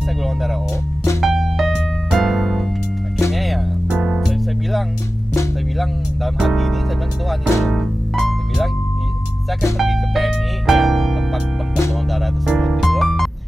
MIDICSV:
0, 0, Header, 1, 4, 480
1, 0, Start_track
1, 0, Tempo, 715137
1, 1415, Time_signature, 12, 3, 24, 8
1, 8896, End_track
2, 0, Start_track
2, 0, Title_t, "Grand piano"
2, 0, Program_c, 0, 0
2, 0, Note_on_c, 0, 52, 42
2, 0, Note_on_c, 0, 58, 40
2, 0, Note_on_c, 0, 74, 45
2, 0, Note_on_c, 0, 82, 73
2, 795, Note_off_c, 0, 82, 0
2, 826, Note_on_c, 0, 79, 69
2, 1053, Note_off_c, 0, 79, 0
2, 1067, Note_on_c, 0, 75, 65
2, 1389, Note_off_c, 0, 52, 0
2, 1390, Note_off_c, 0, 58, 0
2, 1393, Note_off_c, 0, 74, 0
2, 1411, Note_off_c, 0, 75, 0
2, 1413, Note_on_c, 0, 53, 42
2, 1415, Note_on_c, 0, 57, 38
2, 1419, Note_on_c, 0, 59, 48
2, 1424, Note_on_c, 0, 77, 76
2, 1733, Note_off_c, 0, 53, 0
2, 1734, Note_off_c, 0, 57, 0
2, 1737, Note_off_c, 0, 59, 0
2, 2353, Note_off_c, 0, 77, 0
2, 2616, Note_on_c, 0, 53, 35
2, 2617, Note_on_c, 0, 57, 32
2, 2618, Note_on_c, 0, 59, 39
2, 2832, Note_off_c, 0, 53, 0
2, 2832, Note_off_c, 0, 57, 0
2, 2833, Note_off_c, 0, 59, 0
2, 4289, Note_on_c, 0, 55, 40
2, 4292, Note_on_c, 0, 57, 36
2, 4295, Note_on_c, 0, 63, 45
2, 4994, Note_off_c, 0, 55, 0
2, 4996, Note_off_c, 0, 63, 0
2, 4997, Note_off_c, 0, 57, 0
2, 5004, Note_on_c, 0, 55, 39
2, 5006, Note_on_c, 0, 63, 45
2, 5007, Note_on_c, 0, 57, 35
2, 5225, Note_off_c, 0, 55, 0
2, 5226, Note_off_c, 0, 63, 0
2, 5227, Note_off_c, 0, 57, 0
2, 5462, Note_on_c, 0, 83, 52
2, 5492, Note_off_c, 0, 83, 0
2, 5492, Note_on_c, 0, 84, 75
2, 6545, Note_off_c, 0, 84, 0
2, 6573, Note_on_c, 0, 79, 67
2, 6806, Note_off_c, 0, 79, 0
2, 6818, Note_on_c, 0, 75, 67
2, 7161, Note_on_c, 0, 52, 42
2, 7164, Note_off_c, 0, 75, 0
2, 7166, Note_on_c, 0, 58, 41
2, 7172, Note_on_c, 0, 62, 48
2, 7174, Note_on_c, 0, 79, 86
2, 8105, Note_off_c, 0, 79, 0
2, 8356, Note_off_c, 0, 52, 0
2, 8356, Note_off_c, 0, 58, 0
2, 8360, Note_off_c, 0, 62, 0
2, 8366, Note_on_c, 0, 52, 41
2, 8366, Note_on_c, 0, 58, 35
2, 8370, Note_on_c, 0, 62, 44
2, 8583, Note_off_c, 0, 52, 0
2, 8584, Note_off_c, 0, 58, 0
2, 8585, Note_off_c, 0, 62, 0
2, 8613, Note_on_c, 0, 84, 77
2, 8723, Note_off_c, 0, 84, 0
2, 8735, Note_on_c, 0, 86, 69
2, 8844, Note_off_c, 0, 86, 0
2, 8855, Note_on_c, 0, 84, 77
2, 8896, Note_off_c, 0, 84, 0
2, 8896, End_track
3, 0, Start_track
3, 0, Title_t, "Fingered electric bass"
3, 0, Program_c, 1, 33
3, 0, Note_on_c, 1, 38, 73
3, 675, Note_off_c, 1, 38, 0
3, 696, Note_on_c, 1, 40, 77
3, 1394, Note_off_c, 1, 40, 0
3, 1417, Note_on_c, 1, 43, 76
3, 2115, Note_off_c, 1, 43, 0
3, 2137, Note_on_c, 1, 41, 88
3, 2835, Note_off_c, 1, 41, 0
3, 2857, Note_on_c, 1, 45, 73
3, 3555, Note_off_c, 1, 45, 0
3, 3572, Note_on_c, 1, 38, 82
3, 4272, Note_off_c, 1, 38, 0
3, 4295, Note_on_c, 1, 36, 82
3, 4994, Note_off_c, 1, 36, 0
3, 5009, Note_on_c, 1, 33, 88
3, 5710, Note_off_c, 1, 33, 0
3, 5735, Note_on_c, 1, 31, 82
3, 6432, Note_off_c, 1, 31, 0
3, 6451, Note_on_c, 1, 33, 86
3, 7150, Note_off_c, 1, 33, 0
3, 7171, Note_on_c, 1, 36, 85
3, 7869, Note_off_c, 1, 36, 0
3, 7889, Note_on_c, 1, 38, 93
3, 8587, Note_off_c, 1, 38, 0
3, 8611, Note_on_c, 1, 40, 81
3, 8896, Note_off_c, 1, 40, 0
3, 8896, End_track
4, 0, Start_track
4, 0, Title_t, "Drums"
4, 457, Note_on_c, 9, 42, 57
4, 476, Note_on_c, 9, 38, 32
4, 524, Note_off_c, 9, 42, 0
4, 543, Note_off_c, 9, 38, 0
4, 697, Note_on_c, 9, 42, 72
4, 716, Note_on_c, 9, 38, 97
4, 764, Note_off_c, 9, 42, 0
4, 783, Note_off_c, 9, 38, 0
4, 1175, Note_on_c, 9, 42, 55
4, 1177, Note_on_c, 9, 36, 69
4, 1242, Note_off_c, 9, 42, 0
4, 1244, Note_off_c, 9, 36, 0
4, 1415, Note_on_c, 9, 42, 80
4, 1417, Note_on_c, 9, 36, 101
4, 1482, Note_off_c, 9, 42, 0
4, 1484, Note_off_c, 9, 36, 0
4, 1896, Note_on_c, 9, 42, 56
4, 1963, Note_off_c, 9, 42, 0
4, 2135, Note_on_c, 9, 42, 80
4, 2154, Note_on_c, 9, 38, 99
4, 2202, Note_off_c, 9, 42, 0
4, 2221, Note_off_c, 9, 38, 0
4, 2619, Note_on_c, 9, 42, 53
4, 2686, Note_off_c, 9, 42, 0
4, 2854, Note_on_c, 9, 42, 72
4, 2856, Note_on_c, 9, 36, 100
4, 2921, Note_off_c, 9, 42, 0
4, 2924, Note_off_c, 9, 36, 0
4, 3338, Note_on_c, 9, 42, 55
4, 3357, Note_on_c, 9, 38, 31
4, 3405, Note_off_c, 9, 42, 0
4, 3424, Note_off_c, 9, 38, 0
4, 3579, Note_on_c, 9, 42, 64
4, 3598, Note_on_c, 9, 38, 90
4, 3646, Note_off_c, 9, 42, 0
4, 3665, Note_off_c, 9, 38, 0
4, 4058, Note_on_c, 9, 42, 52
4, 4125, Note_off_c, 9, 42, 0
4, 4294, Note_on_c, 9, 42, 72
4, 4295, Note_on_c, 9, 36, 94
4, 4361, Note_off_c, 9, 42, 0
4, 4362, Note_off_c, 9, 36, 0
4, 4772, Note_on_c, 9, 42, 57
4, 4840, Note_off_c, 9, 42, 0
4, 5012, Note_on_c, 9, 42, 85
4, 5030, Note_on_c, 9, 38, 104
4, 5079, Note_off_c, 9, 42, 0
4, 5097, Note_off_c, 9, 38, 0
4, 5497, Note_on_c, 9, 42, 59
4, 5564, Note_off_c, 9, 42, 0
4, 5733, Note_on_c, 9, 36, 105
4, 5734, Note_on_c, 9, 42, 78
4, 5800, Note_off_c, 9, 36, 0
4, 5801, Note_off_c, 9, 42, 0
4, 6211, Note_on_c, 9, 42, 61
4, 6278, Note_off_c, 9, 42, 0
4, 6449, Note_on_c, 9, 42, 73
4, 6467, Note_on_c, 9, 38, 95
4, 6516, Note_off_c, 9, 42, 0
4, 6535, Note_off_c, 9, 38, 0
4, 6931, Note_on_c, 9, 42, 53
4, 6998, Note_off_c, 9, 42, 0
4, 7172, Note_on_c, 9, 36, 105
4, 7173, Note_on_c, 9, 42, 73
4, 7239, Note_off_c, 9, 36, 0
4, 7240, Note_off_c, 9, 42, 0
4, 7649, Note_on_c, 9, 42, 52
4, 7717, Note_off_c, 9, 42, 0
4, 7893, Note_on_c, 9, 42, 77
4, 7912, Note_on_c, 9, 38, 103
4, 7960, Note_off_c, 9, 42, 0
4, 7979, Note_off_c, 9, 38, 0
4, 8372, Note_on_c, 9, 42, 58
4, 8439, Note_off_c, 9, 42, 0
4, 8608, Note_on_c, 9, 42, 75
4, 8610, Note_on_c, 9, 36, 104
4, 8675, Note_off_c, 9, 42, 0
4, 8678, Note_off_c, 9, 36, 0
4, 8896, End_track
0, 0, End_of_file